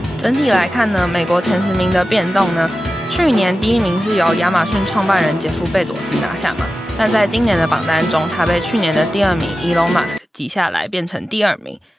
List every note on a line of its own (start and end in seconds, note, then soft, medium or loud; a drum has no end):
0.00 0.50 G#1 medium
0.00 0.36 E2 medium
0.00 0.33 B2 medium
0.00 0.32 E3 medium
0.00 ride medium
0.04 kick medium
0.33 0.48 E2 medium
0.33 0.50 B2 medium
0.33 0.52 E3 medium
0.33 0.81 E4 medium
0.33 0.81 G#4 medium
0.33 0.82 B4 medium
0.33 ride medium
0.49 0.96 F#1 medium
0.49 0.97 E2 medium
0.49 0.97 B2 medium
0.49 1.00 E3 medium
0.49 snare loud
0.49 ride medium
0.81 ride medium
0.97 1.26 E1 medium
0.97 2.24 E2 medium
0.97 2.20 B2 medium
0.97 2.21 E3 medium
0.97 1.64 E4 medium
0.97 1.65 G#4 medium
0.97 1.65 B4 medium
0.97 kick loud
0.97 ride medium
1.27 muted picked electric bass stroke soft
1.27 ride medium
1.44 1.90 G#1 loud
1.44 1.60 F#5 medium
1.44 snare loud
1.44 ride medium
1.61 1.91 E5 medium
1.74 kick medium
1.74 ride medium
1.83 kick medium
1.91 2.37 B1 medium
1.91 2.37 F#5 loud
1.91 kick medium
1.91 ride medium
2.20 2.38 B2 medium
2.20 2.41 E3 medium
2.20 2.68 E4 medium
2.20 2.68 G#4 medium
2.20 2.68 B4 medium
2.20 ride medium
2.25 2.38 E2 medium
2.38 2.84 D2 medium
2.38 2.84 E2 medium
2.38 2.85 B2 medium
2.38 snare loud
2.38 ride medium
2.42 2.88 E3 medium
2.42 2.71 F#5 medium
2.68 3.15 E5 loud
2.68 ride medium
2.84 4.12 E2 medium
2.84 3.31 E2 medium
2.84 4.08 B2 medium
2.84 3.51 E4 medium
2.84 3.52 G#4 medium
2.84 3.52 D5 medium
2.84 kick loud
2.84 ride medium
2.89 4.08 E3 medium
3.15 kick medium
3.15 ride medium
3.26 snare soft
3.32 3.77 B2 medium
3.32 snare loud
3.32 ride medium
3.62 kick medium
3.62 ride medium
3.71 kick medium
3.79 4.24 G#2 medium
3.79 3.95 D5 loud
3.79 kick medium
3.79 ride medium
3.98 4.57 E5 medium
4.09 4.24 E2 medium
4.09 4.26 B2 medium
4.09 4.28 E3 medium
4.09 4.56 E4 medium
4.09 4.56 G#4 medium
4.09 4.56 C#5 medium
4.09 ride medium
4.25 4.71 E2 medium
4.25 4.71 A2 loud
4.25 4.72 B2 medium
4.25 4.75 E3 medium
4.25 snare loud
4.25 ride medium
4.55 4.73 D5 loud
4.55 ride medium
4.71 5.98 E2 medium
4.71 5.17 G#2 medium
4.71 5.94 B2 medium
4.71 5.38 E4 medium
4.71 5.39 G#4 medium
4.71 5.39 B4 medium
4.71 4.89 B4 medium
4.71 kick loud
4.71 ride medium
4.75 5.94 E3 medium
4.90 5.04 G4 medium
5.02 5.29 E4 loud
5.02 ride medium
5.12 snare soft
5.18 5.64 E2 medium
5.18 snare loud
5.18 ride loud
5.48 kick medium
5.48 ride medium
5.57 kick medium
5.65 6.11 D2 medium
5.65 kick medium
5.65 ride loud
5.94 6.12 E2 medium
5.94 6.12 B2 medium
5.94 6.16 E3 medium
5.94 6.42 E4 medium
5.94 6.43 G#4 medium
5.94 6.44 B4 medium
5.94 ride medium
6.12 6.57 C#2 medium
6.12 6.58 E2 medium
6.12 6.59 B2 medium
6.12 snare loud
6.12 ride loud
6.16 6.62 E3 medium
6.42 ride medium
6.58 7.04 B1 medium
6.58 7.84 E2 medium
6.58 7.82 B2 medium
6.58 7.25 E4 medium
6.58 7.26 G#4 medium
6.58 7.26 B4 medium
6.58 kick loud
6.58 ride medium
6.62 7.80 E3 medium
6.89 kick medium
6.89 ride medium
7.04 7.33 A1 loud
7.04 snare loud
7.04 ride medium
7.36 muted picked electric bass stroke soft
7.36 kick medium
7.36 ride medium
7.44 kick medium
7.52 7.98 G#1 medium
7.52 7.69 D5 loud
7.52 kick loud
7.52 ride medium
7.71 8.30 E5 loud
7.81 7.98 E2 medium
7.81 7.98 B2 medium
7.81 8.00 E3 loud
7.81 8.30 E4 medium
7.81 8.30 G#4 medium
7.81 ride medium
7.85 8.31 B4 medium
7.98 8.45 F#1 loud
7.98 8.44 E2 medium
7.98 8.46 B2 medium
7.98 8.48 E3 medium
7.98 snare loud
7.98 ride medium
8.29 8.47 D5 loud
8.29 ride medium
8.45 8.74 E1 medium
8.45 9.72 E2 medium
8.45 9.69 B2 loud
8.45 9.68 E3 medium
8.45 9.13 E4 medium
8.45 9.12 G#4 medium
8.45 9.13 B4 medium
8.45 8.63 B4 medium
8.45 kick loud
8.45 ride medium
8.64 8.79 G4 medium
8.76 9.03 E4 medium
8.76 muted picked electric bass stroke soft
8.76 ride medium
8.93 9.39 B1 medium
8.93 snare loud
8.93 ride medium
9.23 kick medium
9.23 ride medium
9.32 kick medium
9.40 9.86 C#2 medium
9.40 9.57 F#5 loud
9.40 kick medium
9.40 ride loud
9.57 9.72 G#5 loud
9.68 9.85 B2 medium
9.68 9.88 E3 medium
9.68 10.16 E4 medium
9.68 10.17 G#4 medium
9.68 10.17 B4 medium
9.68 ride medium
9.72 9.85 E2 medium
9.72 10.18 B5 medium
9.85 10.18 D2 loud
9.85 10.18 E2 medium
9.85 10.18 B2 medium
9.85 10.18 E3 medium
9.85 snare loud
9.85 ride loud